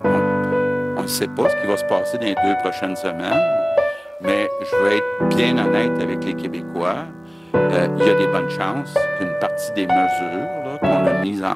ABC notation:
X:1
M:4/4
L:1/16
Q:1/4=64
K:Bm
V:1 name="Grand piano"
B2 B4 d4 f4 e2 | d2 c2 B4 B6 z2 | B2 B4 d4 f4 e d |]
V:2 name="Grand piano" clef=bass
[G,,D,B,]6 z8 z2 | z6 [E,G,B,]6 z4 | [D,F,D]12- [D,F,D]2 [D,F,C]2 |]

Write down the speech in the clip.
Donc, on ne sait pas ce qui va se passer dans les deux prochaines semaines, mais je veux être bien honnête avec les Québécois. Euh, il y a des bonnes chances qu'une partie des mesures qu'on a mises en